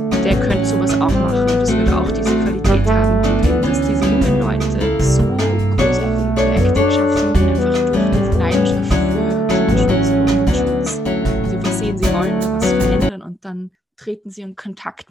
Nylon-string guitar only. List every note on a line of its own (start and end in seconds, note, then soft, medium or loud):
0.00 0.29 D3 soft
0.11 0.47 F#3 medium
0.11 0.47 C#4 medium
0.11 0.47 E4 medium
0.31 1.07 A2 medium
0.50 1.06 F#3 medium
0.50 1.06 C#4 medium
0.50 1.06 E4 medium
1.09 1.85 A2 soft
1.09 1.65 G3 soft
1.09 1.65 E4 medium
1.68 2.23 A3 medium
1.68 2.23 C4 medium
1.68 2.23 F#4 medium
1.88 2.63 D3 medium
2.25 2.51 A3 medium
2.25 2.51 C4 soft
2.25 2.51 F#4 medium
2.65 3.41 G2 soft
2.65 3.04 E3 medium
2.65 3.04 B3 soft
2.65 3.04 D4 soft
3.24 3.60 E3 medium
3.24 3.60 B3 medium
3.24 3.60 D4 medium
3.44 4.20 D3 medium
3.63 3.99 E3 medium
3.63 3.99 B3 medium
4.03 4.77 G3 medium
4.03 4.77 B3 medium
4.03 4.77 E4 medium
4.22 4.98 C#3 medium
4.80 5.36 A#3 medium
4.80 5.36 E4 medium
4.80 5.36 A4 medium
5.00 5.76 C3 medium
5.38 5.75 A#3 medium
5.38 5.75 E4 medium
5.38 5.75 A4 medium
5.78 6.54 B3 medium
5.78 6.17 D4 soft
5.78 6.17 A4 soft
5.78 6.17 C#5 medium
6.36 6.72 D4 medium
6.36 6.73 A4 medium
6.36 6.73 C#5 medium
6.56 7.32 F#3 soft
6.76 7.31 D4 medium
6.76 7.31 A4 medium
6.76 7.32 C#5 medium
7.34 8.11 E3 medium
7.34 7.90 G3 soft
7.34 7.90 D4 soft
7.34 7.90 F#4 medium
7.93 8.48 G3 medium
7.93 8.49 B3 medium
7.93 8.49 C#4 medium
8.13 8.89 A2 medium
8.52 8.88 G3 soft
8.52 8.88 B3 medium
8.52 8.88 C#4 medium
8.91 9.67 D3 medium
8.91 9.29 F#3 medium
8.91 9.30 C#4 soft
8.91 9.30 E4 medium
9.49 9.85 F#3 medium
9.49 9.85 C#4 medium
9.49 9.86 E4 medium
9.69 10.45 A2 soft
9.89 10.44 F#3 medium
9.89 10.44 C#4 medium
9.89 10.44 E4 medium
10.47 11.23 D3 soft
10.47 10.86 F#3 medium
10.47 10.86 C#4 medium
10.47 10.86 E4 medium
11.05 11.61 F#3 medium
11.05 11.61 C#4 medium
11.05 11.61 E4 medium
11.25 12.01 A2 soft
11.65 11.89 F#3 soft
11.65 11.89 C#4 medium
11.65 11.90 E4 medium
12.04 12.79 D3 soft
12.04 12.42 F#3 soft
12.04 12.42 C#4 soft
12.04 12.42 E4 soft
12.62 12.98 F#3 medium
12.62 12.98 C#4 medium
12.62 12.98 E4 medium
12.82 13.09 A2 medium
13.01 13.09 F#3 medium
13.01 13.09 C#4 medium
13.01 13.09 E4 medium